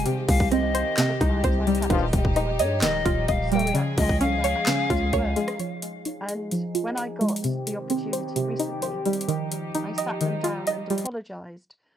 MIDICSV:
0, 0, Header, 1, 7, 480
1, 0, Start_track
1, 0, Key_signature, -4, "minor"
1, 0, Tempo, 461538
1, 57, Time_signature, 4, 2, 24, 8
1, 11513, End_track
2, 0, Start_track
2, 0, Title_t, "Pan flute"
2, 0, Program_c, 0, 75
2, 298, Note_on_c, 0, 77, 80
2, 526, Note_off_c, 0, 77, 0
2, 538, Note_on_c, 0, 75, 97
2, 1456, Note_off_c, 0, 75, 0
2, 2696, Note_on_c, 0, 73, 81
2, 2925, Note_off_c, 0, 73, 0
2, 2936, Note_on_c, 0, 75, 104
2, 3388, Note_off_c, 0, 75, 0
2, 3418, Note_on_c, 0, 77, 79
2, 3646, Note_off_c, 0, 77, 0
2, 3658, Note_on_c, 0, 79, 91
2, 3886, Note_off_c, 0, 79, 0
2, 4138, Note_on_c, 0, 75, 88
2, 4366, Note_off_c, 0, 75, 0
2, 4377, Note_on_c, 0, 77, 93
2, 5776, Note_off_c, 0, 77, 0
2, 11513, End_track
3, 0, Start_track
3, 0, Title_t, "Synth pluck"
3, 0, Program_c, 1, 84
3, 60, Note_on_c, 1, 48, 93
3, 539, Note_on_c, 1, 60, 83
3, 774, Note_on_c, 1, 72, 95
3, 1002, Note_off_c, 1, 48, 0
3, 1014, Note_on_c, 1, 48, 94
3, 1257, Note_on_c, 1, 63, 91
3, 1485, Note_off_c, 1, 72, 0
3, 1498, Note_on_c, 1, 72, 88
3, 1737, Note_on_c, 1, 55, 89
3, 1972, Note_on_c, 1, 51, 93
3, 1976, Note_off_c, 1, 48, 0
3, 1977, Note_off_c, 1, 55, 0
3, 1977, Note_off_c, 1, 63, 0
3, 1978, Note_off_c, 1, 60, 0
3, 1978, Note_off_c, 1, 72, 0
3, 2457, Note_on_c, 1, 63, 90
3, 2698, Note_on_c, 1, 75, 87
3, 2924, Note_off_c, 1, 51, 0
3, 2936, Note_on_c, 1, 51, 97
3, 3175, Note_on_c, 1, 65, 93
3, 3405, Note_off_c, 1, 75, 0
3, 3417, Note_on_c, 1, 75, 92
3, 3658, Note_on_c, 1, 55, 87
3, 3891, Note_on_c, 1, 49, 97
3, 3896, Note_off_c, 1, 65, 0
3, 3897, Note_off_c, 1, 51, 0
3, 3897, Note_off_c, 1, 63, 0
3, 3898, Note_off_c, 1, 55, 0
3, 3898, Note_off_c, 1, 75, 0
3, 4376, Note_on_c, 1, 61, 97
3, 4618, Note_on_c, 1, 73, 93
3, 4845, Note_off_c, 1, 49, 0
3, 4858, Note_on_c, 1, 49, 89
3, 5096, Note_on_c, 1, 65, 92
3, 5326, Note_off_c, 1, 73, 0
3, 5339, Note_on_c, 1, 73, 101
3, 5577, Note_on_c, 1, 56, 85
3, 5817, Note_off_c, 1, 56, 0
3, 5817, Note_off_c, 1, 61, 0
3, 5817, Note_off_c, 1, 65, 0
3, 5817, Note_on_c, 1, 53, 90
3, 5818, Note_off_c, 1, 49, 0
3, 5818, Note_off_c, 1, 73, 0
3, 6298, Note_on_c, 1, 63, 82
3, 6538, Note_on_c, 1, 77, 93
3, 6766, Note_off_c, 1, 53, 0
3, 6779, Note_on_c, 1, 53, 87
3, 7017, Note_on_c, 1, 65, 84
3, 7247, Note_off_c, 1, 77, 0
3, 7259, Note_on_c, 1, 77, 88
3, 7497, Note_on_c, 1, 56, 77
3, 7737, Note_off_c, 1, 56, 0
3, 7737, Note_off_c, 1, 65, 0
3, 7738, Note_off_c, 1, 53, 0
3, 7738, Note_off_c, 1, 63, 0
3, 7738, Note_on_c, 1, 48, 89
3, 7739, Note_off_c, 1, 77, 0
3, 8217, Note_on_c, 1, 60, 80
3, 8453, Note_on_c, 1, 72, 94
3, 8682, Note_off_c, 1, 48, 0
3, 8695, Note_on_c, 1, 48, 90
3, 8937, Note_on_c, 1, 63, 88
3, 9166, Note_off_c, 1, 72, 0
3, 9178, Note_on_c, 1, 72, 85
3, 9418, Note_on_c, 1, 55, 84
3, 9653, Note_on_c, 1, 51, 91
3, 9656, Note_off_c, 1, 48, 0
3, 9657, Note_off_c, 1, 63, 0
3, 9658, Note_off_c, 1, 55, 0
3, 9658, Note_off_c, 1, 60, 0
3, 9658, Note_off_c, 1, 72, 0
3, 10138, Note_on_c, 1, 63, 87
3, 10379, Note_on_c, 1, 75, 87
3, 10605, Note_off_c, 1, 51, 0
3, 10617, Note_on_c, 1, 51, 90
3, 10855, Note_on_c, 1, 65, 86
3, 11086, Note_off_c, 1, 75, 0
3, 11099, Note_on_c, 1, 75, 88
3, 11338, Note_on_c, 1, 55, 79
3, 11513, Note_off_c, 1, 51, 0
3, 11513, Note_off_c, 1, 55, 0
3, 11513, Note_off_c, 1, 63, 0
3, 11513, Note_off_c, 1, 65, 0
3, 11513, Note_off_c, 1, 75, 0
3, 11513, End_track
4, 0, Start_track
4, 0, Title_t, "String section"
4, 0, Program_c, 2, 48
4, 57, Note_on_c, 2, 51, 81
4, 57, Note_on_c, 2, 60, 76
4, 58, Note_on_c, 2, 67, 88
4, 1958, Note_off_c, 2, 51, 0
4, 1958, Note_off_c, 2, 60, 0
4, 1978, Note_on_c, 2, 53, 82
4, 1978, Note_on_c, 2, 63, 76
4, 3859, Note_off_c, 2, 67, 0
4, 3879, Note_off_c, 2, 63, 0
4, 3898, Note_on_c, 2, 61, 76
4, 3898, Note_on_c, 2, 68, 92
4, 5779, Note_off_c, 2, 53, 0
4, 5799, Note_off_c, 2, 61, 0
4, 5799, Note_off_c, 2, 68, 0
4, 5817, Note_on_c, 2, 53, 76
4, 5817, Note_on_c, 2, 68, 85
4, 5818, Note_on_c, 2, 63, 68
4, 7718, Note_off_c, 2, 53, 0
4, 7718, Note_off_c, 2, 63, 0
4, 7718, Note_off_c, 2, 68, 0
4, 7738, Note_on_c, 2, 51, 77
4, 7738, Note_on_c, 2, 60, 70
4, 7738, Note_on_c, 2, 67, 84
4, 9638, Note_off_c, 2, 51, 0
4, 9639, Note_off_c, 2, 60, 0
4, 9657, Note_on_c, 2, 53, 79
4, 9657, Note_on_c, 2, 63, 72
4, 11513, Note_off_c, 2, 53, 0
4, 11513, Note_off_c, 2, 63, 0
4, 11513, Note_off_c, 2, 67, 0
4, 11513, End_track
5, 0, Start_track
5, 0, Title_t, "Brass ensemble"
5, 0, Program_c, 3, 61
5, 1977, Note_on_c, 3, 34, 91
5, 1977, Note_on_c, 3, 43, 94
5, 1977, Note_on_c, 3, 53, 109
5, 2130, Note_off_c, 3, 34, 0
5, 2130, Note_off_c, 3, 53, 0
5, 2131, Note_off_c, 3, 43, 0
5, 11513, End_track
6, 0, Start_track
6, 0, Title_t, "808-style bass"
6, 0, Program_c, 4, 38
6, 297, Note_on_c, 4, 36, 104
6, 873, Note_off_c, 4, 36, 0
6, 1257, Note_on_c, 4, 36, 107
6, 1488, Note_off_c, 4, 36, 0
6, 1497, Note_on_c, 4, 36, 111
6, 1958, Note_off_c, 4, 36, 0
6, 1977, Note_on_c, 4, 27, 118
6, 2208, Note_off_c, 4, 27, 0
6, 2217, Note_on_c, 4, 27, 113
6, 2697, Note_on_c, 4, 43, 99
6, 2713, Note_off_c, 4, 27, 0
6, 2937, Note_on_c, 4, 27, 100
6, 2952, Note_off_c, 4, 43, 0
6, 3165, Note_off_c, 4, 27, 0
6, 3178, Note_on_c, 4, 27, 111
6, 3408, Note_off_c, 4, 27, 0
6, 3417, Note_on_c, 4, 27, 114
6, 3878, Note_off_c, 4, 27, 0
6, 4137, Note_on_c, 4, 37, 110
6, 4378, Note_on_c, 4, 36, 99
6, 4393, Note_off_c, 4, 37, 0
6, 4558, Note_on_c, 4, 37, 103
6, 4574, Note_off_c, 4, 36, 0
6, 4729, Note_off_c, 4, 37, 0
6, 5098, Note_on_c, 4, 37, 107
6, 5328, Note_off_c, 4, 37, 0
6, 5337, Note_on_c, 4, 37, 112
6, 5568, Note_off_c, 4, 37, 0
6, 11513, End_track
7, 0, Start_track
7, 0, Title_t, "Drums"
7, 58, Note_on_c, 9, 42, 74
7, 162, Note_off_c, 9, 42, 0
7, 297, Note_on_c, 9, 46, 99
7, 298, Note_on_c, 9, 36, 104
7, 401, Note_off_c, 9, 46, 0
7, 402, Note_off_c, 9, 36, 0
7, 418, Note_on_c, 9, 36, 101
7, 522, Note_off_c, 9, 36, 0
7, 536, Note_on_c, 9, 42, 70
7, 537, Note_on_c, 9, 37, 68
7, 640, Note_off_c, 9, 42, 0
7, 641, Note_off_c, 9, 37, 0
7, 777, Note_on_c, 9, 42, 91
7, 881, Note_off_c, 9, 42, 0
7, 1012, Note_on_c, 9, 39, 94
7, 1016, Note_on_c, 9, 42, 78
7, 1018, Note_on_c, 9, 38, 114
7, 1116, Note_off_c, 9, 39, 0
7, 1120, Note_off_c, 9, 42, 0
7, 1122, Note_off_c, 9, 38, 0
7, 1258, Note_on_c, 9, 36, 100
7, 1259, Note_on_c, 9, 42, 73
7, 1362, Note_off_c, 9, 36, 0
7, 1363, Note_off_c, 9, 42, 0
7, 1495, Note_on_c, 9, 42, 72
7, 1497, Note_on_c, 9, 36, 89
7, 1599, Note_off_c, 9, 42, 0
7, 1601, Note_off_c, 9, 36, 0
7, 1737, Note_on_c, 9, 42, 44
7, 1817, Note_off_c, 9, 42, 0
7, 1817, Note_on_c, 9, 42, 60
7, 1897, Note_off_c, 9, 42, 0
7, 1897, Note_on_c, 9, 42, 77
7, 1977, Note_off_c, 9, 42, 0
7, 1977, Note_on_c, 9, 36, 120
7, 1977, Note_on_c, 9, 42, 75
7, 2081, Note_off_c, 9, 36, 0
7, 2081, Note_off_c, 9, 42, 0
7, 2216, Note_on_c, 9, 42, 96
7, 2217, Note_on_c, 9, 36, 107
7, 2320, Note_off_c, 9, 42, 0
7, 2321, Note_off_c, 9, 36, 0
7, 2337, Note_on_c, 9, 36, 98
7, 2441, Note_off_c, 9, 36, 0
7, 2455, Note_on_c, 9, 42, 71
7, 2457, Note_on_c, 9, 37, 70
7, 2559, Note_off_c, 9, 42, 0
7, 2561, Note_off_c, 9, 37, 0
7, 2697, Note_on_c, 9, 42, 92
7, 2801, Note_off_c, 9, 42, 0
7, 2931, Note_on_c, 9, 39, 96
7, 2936, Note_on_c, 9, 42, 74
7, 2937, Note_on_c, 9, 38, 116
7, 3035, Note_off_c, 9, 39, 0
7, 3040, Note_off_c, 9, 42, 0
7, 3041, Note_off_c, 9, 38, 0
7, 3178, Note_on_c, 9, 36, 100
7, 3179, Note_on_c, 9, 42, 73
7, 3282, Note_off_c, 9, 36, 0
7, 3283, Note_off_c, 9, 42, 0
7, 3415, Note_on_c, 9, 42, 73
7, 3417, Note_on_c, 9, 36, 90
7, 3519, Note_off_c, 9, 42, 0
7, 3521, Note_off_c, 9, 36, 0
7, 3657, Note_on_c, 9, 42, 46
7, 3737, Note_off_c, 9, 42, 0
7, 3737, Note_on_c, 9, 42, 60
7, 3817, Note_off_c, 9, 42, 0
7, 3817, Note_on_c, 9, 42, 76
7, 3897, Note_off_c, 9, 42, 0
7, 3897, Note_on_c, 9, 42, 72
7, 4001, Note_off_c, 9, 42, 0
7, 4136, Note_on_c, 9, 46, 102
7, 4137, Note_on_c, 9, 36, 107
7, 4240, Note_off_c, 9, 46, 0
7, 4241, Note_off_c, 9, 36, 0
7, 4257, Note_on_c, 9, 36, 98
7, 4361, Note_off_c, 9, 36, 0
7, 4376, Note_on_c, 9, 42, 69
7, 4480, Note_off_c, 9, 42, 0
7, 4618, Note_on_c, 9, 42, 91
7, 4722, Note_off_c, 9, 42, 0
7, 4851, Note_on_c, 9, 39, 90
7, 4855, Note_on_c, 9, 42, 76
7, 4857, Note_on_c, 9, 38, 120
7, 4955, Note_off_c, 9, 39, 0
7, 4959, Note_off_c, 9, 42, 0
7, 4961, Note_off_c, 9, 38, 0
7, 5098, Note_on_c, 9, 36, 97
7, 5099, Note_on_c, 9, 42, 70
7, 5202, Note_off_c, 9, 36, 0
7, 5203, Note_off_c, 9, 42, 0
7, 5335, Note_on_c, 9, 42, 69
7, 5337, Note_on_c, 9, 36, 89
7, 5439, Note_off_c, 9, 42, 0
7, 5441, Note_off_c, 9, 36, 0
7, 5578, Note_on_c, 9, 42, 75
7, 5682, Note_off_c, 9, 42, 0
7, 5698, Note_on_c, 9, 37, 102
7, 5698, Note_on_c, 9, 42, 45
7, 5802, Note_off_c, 9, 37, 0
7, 5802, Note_off_c, 9, 42, 0
7, 5819, Note_on_c, 9, 42, 68
7, 5923, Note_off_c, 9, 42, 0
7, 6057, Note_on_c, 9, 42, 93
7, 6161, Note_off_c, 9, 42, 0
7, 6295, Note_on_c, 9, 42, 64
7, 6399, Note_off_c, 9, 42, 0
7, 6537, Note_on_c, 9, 42, 82
7, 6641, Note_off_c, 9, 42, 0
7, 6775, Note_on_c, 9, 42, 70
7, 6879, Note_off_c, 9, 42, 0
7, 7019, Note_on_c, 9, 42, 67
7, 7123, Note_off_c, 9, 42, 0
7, 7254, Note_on_c, 9, 42, 68
7, 7358, Note_off_c, 9, 42, 0
7, 7497, Note_on_c, 9, 42, 44
7, 7577, Note_off_c, 9, 42, 0
7, 7577, Note_on_c, 9, 42, 55
7, 7656, Note_off_c, 9, 42, 0
7, 7656, Note_on_c, 9, 42, 75
7, 7737, Note_off_c, 9, 42, 0
7, 7737, Note_on_c, 9, 42, 67
7, 7841, Note_off_c, 9, 42, 0
7, 7976, Note_on_c, 9, 42, 90
7, 8080, Note_off_c, 9, 42, 0
7, 8214, Note_on_c, 9, 42, 65
7, 8318, Note_off_c, 9, 42, 0
7, 8457, Note_on_c, 9, 42, 86
7, 8561, Note_off_c, 9, 42, 0
7, 8695, Note_on_c, 9, 42, 73
7, 8799, Note_off_c, 9, 42, 0
7, 8939, Note_on_c, 9, 42, 67
7, 9043, Note_off_c, 9, 42, 0
7, 9174, Note_on_c, 9, 42, 65
7, 9278, Note_off_c, 9, 42, 0
7, 9417, Note_on_c, 9, 42, 44
7, 9497, Note_off_c, 9, 42, 0
7, 9497, Note_on_c, 9, 42, 55
7, 9577, Note_off_c, 9, 42, 0
7, 9577, Note_on_c, 9, 42, 74
7, 9657, Note_off_c, 9, 42, 0
7, 9657, Note_on_c, 9, 42, 69
7, 9761, Note_off_c, 9, 42, 0
7, 9896, Note_on_c, 9, 42, 93
7, 10000, Note_off_c, 9, 42, 0
7, 10136, Note_on_c, 9, 42, 64
7, 10240, Note_off_c, 9, 42, 0
7, 10377, Note_on_c, 9, 42, 86
7, 10481, Note_off_c, 9, 42, 0
7, 10615, Note_on_c, 9, 42, 71
7, 10719, Note_off_c, 9, 42, 0
7, 10859, Note_on_c, 9, 42, 67
7, 10963, Note_off_c, 9, 42, 0
7, 11094, Note_on_c, 9, 42, 64
7, 11198, Note_off_c, 9, 42, 0
7, 11337, Note_on_c, 9, 42, 42
7, 11417, Note_off_c, 9, 42, 0
7, 11417, Note_on_c, 9, 42, 57
7, 11513, Note_off_c, 9, 42, 0
7, 11513, End_track
0, 0, End_of_file